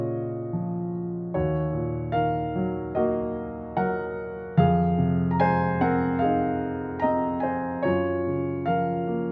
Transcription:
grand piano
Already playing: A#2 C#3 G#3 C#4 F4 F#4 G#4 C#5 D#5 F5
0.53 F3
1.34 D#2 F#4 C#5
1.73 A#2
2.12 D#3 A#4 F5
2.56 F#3
2.95 A#3 F#4 D#5
3.77 F#3 A#4 F#5
4.57 F2 G#4 F5
4.98 C3
5.31 A#5
5.40 G#3 C5 G#5
5.81 C4 A#4 F#5
6.19 G#4 F5
6.24 D#4
7.00 C4 D#5 A#5
7.40 C5 G#5
7.83 F#2 F4 C#5
8.27 C#3
8.66 F3 A#4 F5
9.07 A#3

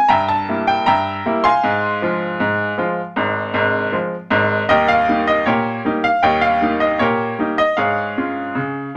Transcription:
grand piano
0.08 G2 E5 G5 A#5
0.28 A5
0.49 G3 A#3 E4
0.67 G5
0.86 G2 E5 G5 A#5
1.26 G3 A#3 E4
1.44 F5 G#5 C6
1.64 G#2
2.02 F3 G#3 F4
2.40 G#2
2.78 F3 G#3 F4
3.16 G#1 G#2
3.54 G#1 G#2
3.92 F3 G#3 F4
4.31 G#1 G#2
4.69 D#2 G3 G4 A#4 D#5
4.88 F5
5.08 G3 A#3 D#4
5.27 D#5
5.46 A#2 G4 A#4 C#5
5.85 G3 A#3 D#4
6.04 F5
6.23 D#2 G3 C#5 D#5 G5
6.41 F5
6.61 G3 A#3 D#4
6.80 D#5
6.99 A#2 G4 A#4 C#5
7.39 G3 A#3 D#4
7.58 D#5
7.77 G#2 G#4 C#5 F5
8.17 G#3 C#4 F4
8.55 C#3

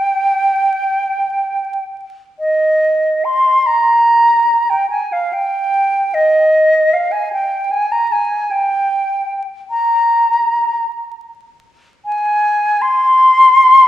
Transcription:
flute
Already playing: G5
2.39 D#5
3.24 C6
3.66 A#5
4.69 G5
4.90 G#5
5.12 F5
5.33 G5
6.14 D#5
6.93 F5
7.11 G#5
7.32 G5
7.71 G#5
7.91 A#5
8.12 G#5
8.50 G5
9.70 A#5
12.05 G#5
12.81 C6

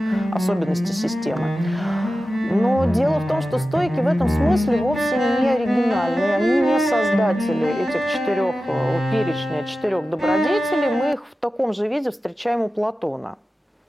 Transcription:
cello
Already playing: A3
0.12 G3
0.36 F#3
0.60 F3
0.84 G3
0.98 A3
1.09 A#3
1.33 D#3
1.56 F3
1.79 G3
2.04 A#3
2.28 A3
2.54 G3
2.78 F2
3.04 D#3
3.27 D3
3.51 C3
3.75 D3
3.88 D#3
3.99 F3
4.22 D#2
4.45 G#3
4.70 A#3
4.94 D4
5.18 C4
5.42 A#3
5.66 B3
5.90 C4
6.16 D4
6.39 F4
6.63 D#4
6.87 D4
7.12 G3
7.37 A#3
7.63 C4
7.87 D4
8.14 C4
8.40 B3
8.65 C3 C4
10.20 D#4
10.43 D4
10.93 C4

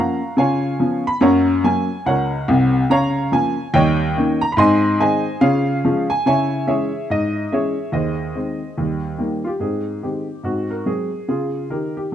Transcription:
upright piano
Already playing: F3 A#3 C#4 A#5
0.00 F5 F#5
0.37 C#3 F4 C#5 F5 G#5
0.80 F3 B3 C#4
1.07 B5
1.21 F#2 A#3 C#5 F#5 A#5
1.64 F#3 A#3 C#4 G#5
2.06 C#2 A#4 C#5 F#5
2.48 C2 C3
2.90 C#3 C#5 F5 A#5
3.32 F3 A#3 C#4 G#5
3.74 D#2 G3 C#5 D#5 G5
4.17 D#3 A#3 C#4
4.41 A#5
4.52 B5
4.57 G#2 C4 D#5 G#5 C6
5.00 D#3 G#3 C4 C5 D#5 G#5
5.41 C#3 F4 G#4 C#5 F5
5.84 F3 G#3 C#4
6.10 G#5
6.26 C#3 E4 C#5 E5 G#5
6.67 E3 G#3 C#4 G#4 C#5 E5
7.10 G#2 D#5
7.52 E3 G#3 C#4 G#4 C#5 E5
7.92 D#2 G#4 C5 D#5
8.35 D#3 G#3 C4
8.78 D#2 G3
9.18 D#3 G3 A#3
9.44 F4 G4
9.60 G#2 C4 G#4
10.03 D#3 G#3 C4 G4
10.43 G#2 C4 F#4
10.70 A#4
10.86 F#3 G#3 C4 G#4
11.28 C#3 F4 G#4
11.70 D#3 G4 A#4
11.97 G4

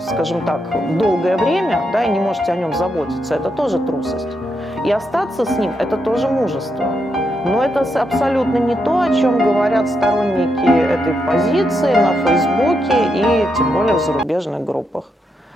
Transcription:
upright piano
Already playing: C3 F3 G#3 G#4 C5 C#5 D#5
0.08 A#2 C#5 G5
0.40 F3
0.71 C#4 F5
1.03 F4 G#5
1.38 F3 C#5 A#5
1.72 F5
2.04 G5
2.39 F5
2.72 D#2 C5 G#5
3.07 C3
3.39 D#3
3.72 C4
4.05 D#2 G4 D#5
4.41 A#2
4.77 D#3 A#5
5.13 G3
5.46 C2 D#5 G5
5.82 G2
6.15 C3 D#5
6.49 D#3
6.80 G3 C5 F5
7.14 D#3 G5
7.46 G3 G5
7.81 D#3
8.11 F2 G#4 F5
8.45 C3
8.77 G#3
9.07 C4 D#5
9.39 F4 G#4 F5
9.73 C4
10.03 F4 G#5
10.36 C4
10.58 G5
10.67 F2 G#4 F5
10.99 C#3
11.30 F3 D#5
11.64 G#3
11.94 C#4 G#4 F5
12.27 G#3 G5
12.60 C#4
12.91 G#3 G#5
13.22 D#2 D#5 A#5
13.56 C3 C6
13.88 D#3 A#5
14.19 G#5

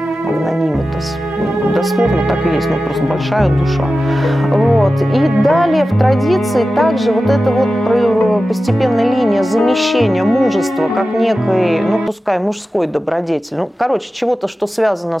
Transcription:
cello
Already playing: B2 E3 E4
0.28 G#4
0.73 C#2 E3 G#4
1.40 G#3
1.61 F#3 G#4
2.05 C2 E3
2.94 D#3 G#4
3.18 C3
3.36 C#2 C#3 F#4
3.80 E4
4.22 D#4 B4
4.65 G#2 C#4
5.48 E3 B4
5.71 F#3
5.91 G#2 G#3 B3
6.79 A3 B4
7.24 G#2 G#3
8.20 F#3 B4
8.68 A2 A3 C#4
9.57 D#4 G#4
10.00 A2 C#4 F#4
10.90 A3 F#4
11.35 B2 G#3 E4

